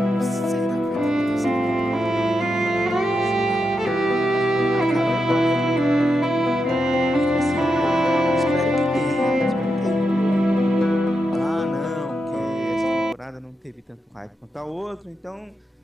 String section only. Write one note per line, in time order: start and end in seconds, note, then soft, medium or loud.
0.00 0.92 B2 medium
0.00 6.65 G3 medium
0.00 0.92 E4 medium
0.96 3.85 A2 medium
0.96 3.84 F3 medium
3.87 6.67 B2 medium
3.87 6.68 E4 medium
6.68 9.36 F2 medium
6.68 9.36 C3 medium
6.68 9.36 F3 medium
6.68 9.36 D4 medium
9.39 12.30 B2 medium
9.39 12.30 G3 medium
9.39 12.30 E4 medium